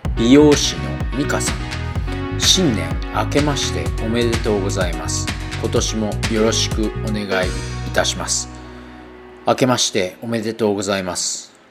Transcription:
<<
  \new Staff \with { instrumentName = "Synth keys" } { \time 4/4 \key b \major \tempo 4 = 126 r16 <b dis' fis'>8. r16 <b dis' fis'>8. r16 <b dis' fis'>8. r16 <b dis' gis'>8. | r16 <b cis' fis'>8. r16 <b cis' fis'>8. r16 <b cis' fis'>8. r16 <b cis' fis'>8. | r16 <b dis' fis'>8. r16 <b dis' fis'>8. r16 <b dis' fis'>8. r16 <b dis' fis'>8. | r16 <b fis' gis'>8. r16 <b fis' gis'>8. r16 <b fis' gis'>8. r16 <b fis' ais'>16 <b dis' fis'>8~ |
<b dis' fis'>1~ | <b dis' fis'>1 | }
  \new Staff \with { instrumentName = "Fingered electric bass" } { \clef bass \time 4/4 \key b \major b,,8. cis,16 b,,8 cis,8 r8 b,,8 b,,8 e,,8 | fis,,8. gis,,16 r8 fis,,8 r8 gis,,8 fis,,8 e,,8 | fis,,8. gis,,16 r8 gis,,8 r8 fis,,8 r8 fis,,8 | gis,,8. b,,16 r8 gis,,8 r8 b,,8 r8 b,,8~ |
b,,1~ | b,,1 | }
  \new DrumStaff \with { instrumentName = "Drums" } \drummode { \time 4/4 bd4 <hc bd sn>4 bd4 <hc bd sn>8 hc8 | bd4 <hc bd sn>4 bd4 <hc bd sn>8 hc8 | <hh bd>16 hh8 hh16 <hc hh bd sn>16 hh8 hh16 <hh bd>16 hh8 hh16 <hc hh bd sn>16 hh16 hc16 hh16 | <hh bd>16 hh8 hh16 <hc hh bd sn>16 hh8 hh16 <hh bd>16 hh8 hh16 r8 <cymc bd>8 |
r4 r4 r4 r4 | r4 r4 r4 r4 | }
>>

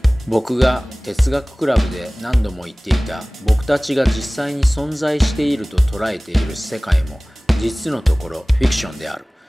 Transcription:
\new DrumStaff \with { instrumentName = "Drums" } \drummode { \time 4/4 \tempo 4 = 105 <hh bd>16 hh16 hh16 hh16 <bd sn>16 hh16 hh16 hh16 <hh bd>16 hh16 hh16 hh16 <bd sn>16 <hh sn>16 hho16 hh16 | <hh bd>16 hh16 hh16 hh16 <bd sn>16 hh16 hh16 hh16 <hh bd>16 hh16 hh16 hh16 <bd sn>16 <hh sn>16 hho16 hh16 | <hh bd>16 hh16 hh16 hh16 <bd sn>16 hh16 hh16 hh16 <hh bd>16 hh16 hh16 hh16 <bd sn>16 hh16 hho16 hh16 | <hh bd>16 hh16 hh16 hh16 <bd sn>16 hh16 hho16 hh16 <hh bd>16 hh16 hh16 <hh bd>16 <bd sn>16 <hh sn>16 hho16 hh16 | }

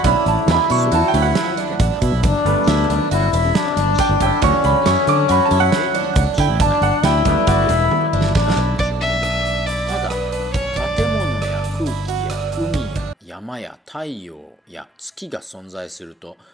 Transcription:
<<
  \new Staff \with { instrumentName = "Grand piano" } { \time 5/4 \key b \minor \tempo 4 = 137 b''8 a''8 b''8 cis'''8 \tuplet 3/2 { a''8 g''8 fis''8~ } fis''4 r4 | r1 g''8 g''8 | cis'''8 b''8 cis'''8 d'''8 \tuplet 3/2 { b''8 a''8 fis''8~ } fis''4 r8 g''8 | a''8 fis''8 g''4 d''8 r2 r8 |
r1 r4 | r1 r4 | }
  \new Staff \with { instrumentName = "Grand piano" } { \time 5/4 \key b \minor <d a cis'>2~ <d a cis'>8 <d a cis'>8 r2 | r8 <g a b>4. r2. | <e fis cis'>1~ <e fis cis'>4 | r4. <g a b>2.~ <g a b>8 |
r1 r4 | r1 r4 | }
  \new Staff \with { instrumentName = "Violin" } { \time 5/4 \key b \minor r1 r4 | r1 r4 | r1 r4 | r1 r4 |
d''8 e''4. d''4 b'8 b'8 cis''8 d''8~ | d''4. r2. r8 | }
  \new Staff \with { instrumentName = "Trombone" } { \time 5/4 \key b \minor e'1~ e'8 r8 | d'2 e'4 d'2 | cis'1~ cis'8 r8 | d'4 e'2. d'4 |
r1 r4 | r1 r4 | }
  \new Staff \with { instrumentName = "Twelve-string acoustic guitar" } { \time 5/4 \key b \minor d'4 e'8 d'8 fis'8 e'4 d'8 d'8 e'8 | d'4 e'8 d'8 fis'8 e'4 d'8 d'8 e'8 | d4 e'8 d'8 fis'8 e'4 d'8 d'8 e'8 | d'4 e'8 d'8 fis'8 e'4 d'8 d'8 e'8 |
d'4 d'4 e'8 fis'8 d'8 d'8 cis'8 d'8 | d'4 d'4 e'8 fis'8 d'8 d'8 cis'8 d'8 | }
  \new Staff \with { instrumentName = "Fingered electric bass" } { \clef bass \time 5/4 \key b \minor b,,16 r16 a,,16 r16 e,16 r16 b,8 e,16 r16 d,8 r4 a,,16 r16 b,16 b,,16 | g,,16 r16 g,,16 r16 d,8 d,16 r16 g,,8 e,,8 r8 g,,8 r16 g,,16 g,,16 r16 | d,16 r16 cis,16 r16 fis,16 r16 d8 fis,16 r16 fis,8 r4 cis,16 r16 d16 a,,16 | g,,16 r16 g,,16 r16 d,8 d,16 r16 g,,8 e,,8 r8 g,,8 a,,8 b,,8 |
b,,1~ b,,4 | g,,1~ g,,4 | }
  \new DrumStaff \with { instrumentName = "Drums" } \drummode { \time 5/4 <hh bd>8 hh8 <hh sn>8 hh8 hh8 hh8 <hh sn>8 hh8 <hh bd>8 <hh bd>8 | <hh bd>8 hh8 <hh sn>8 hh8 hh8 hh8 <hh sn>8 <hh sn>8 <hh bd sn>8 <hh bd>8 | <hh bd>8 hh8 <hh sn>8 hh8 hh8 hh8 <hh sn>8 hh8 <hh bd>8 <hh bd>8 | <hh bd>8 hh8 <hh sn>8 <hh bd>8 <hh bd>8 hh8 \tuplet 3/2 { tommh8 r8 sn8 <bd sn>8 sn8 r8 } |
<hh bd>8 hh8 <hh ss>8 hh8 hh8 hh8 <hh ss>8 hh8 <hh bd>8 <hh bd>8 | <hh bd>8 hh8 <hh ss>8 hh8 hh8 hh8 <hh ss>8 hh8 <hh bd>8 <hh bd>8 | }
>>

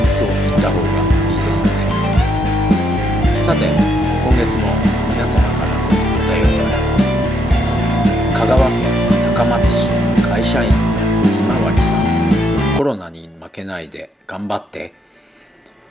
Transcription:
<<
  \new Staff \with { instrumentName = "Electric slide guitar" } { \time 4/4 \key d \minor \tempo 4 = 112 d''4 r2 r8 c'''16 g''16 | g''2 f''16 d''16 d''8 gis''4 | r2. a'16 g'16 a'8 | c''16 d''16 f''8 d''8 r8 f''2 |
g''16 f''16 d''8 d''2. | r2 g''4 a'8 g'8 | }
  \new Staff \with { instrumentName = "Overdriven electric guitar" } { \clef bass \time 4/4 \key d \minor <g, d>8 <g, d>8 <g, e>8 <g, e>8 <g, e>8 <g, e>8 <g, d>8 <g, d>8 | <gis, dis>8 <gis, dis>8 <gis, f>8 <gis, f>8 <gis, f>8 <gis, f>8 <gis, dis>8 <gis, dis>8 | <d, a,>8 <d, a,>8 <d, b,>8 <d, b,>8 <d, b,>8 <d, b,>8 <d, a,>8 <d, a,>8 | <d, a,>8 <d, a,>8 <d, b,>8 <d, b,>8 <d, b,>8 <d, b,>8 <d, a,>8 <d, a,>8 |
<bes, f>8 <bes, f>8 <bes, g>8 <bes, g>8 <bes, g>8 <bes, g>8 <bes, f>8 <bes, f>8 | <a, e>8 <a, e>8 <a, fis>8 <a, fis>8 <a, fis>8 <a, fis>8 <a, e>8 <a, e>8 | }
  \new Staff \with { instrumentName = "Fingered electric bass" } { \clef bass \time 4/4 \key d \minor g,,8 g,,8 g,,8 g,,8 g,,8 g,,8 g,,8 a,,8 | gis,,8 gis,,8 f,8 gis,,8 gis,,8 d,8 gis,,8 e,,8 | d,,8 d,,8 d,,8 d,,8 d,,8 d,,8 d,,8 d,,8 | d,,8 d,,8 c,8 d,,8 d,,8 a,,8 d,,8 a,,8 |
bes,,8 bes,,8 bes,,8 bes,,8 bes,,8 bes,,8 bes,,8 bes,,8 | a,,8 a,,8 g,8 a,,8 a,,8 e,8 a,,8 cis,8 | }
  \new DrumStaff \with { instrumentName = "Drums" } \drummode { \time 4/4 <cymc bd>4 <hho sn>4 <hho bd>4 <hho sn>4 | <hho bd>4 <hho sn>4 <hho bd>4 <hho sn>4 | <cymc bd>4 <hho sn>4 <hho bd>4 <hho sn>4 | <hho bd>4 <hho sn>4 <hho bd>4 <hho sn>4 |
<cymc bd>4 <hho sn>4 <hho bd>4 <hho sn>4 | <hho bd>4 <hho sn>4 <hho bd>4 <hho sn>4 | }
>>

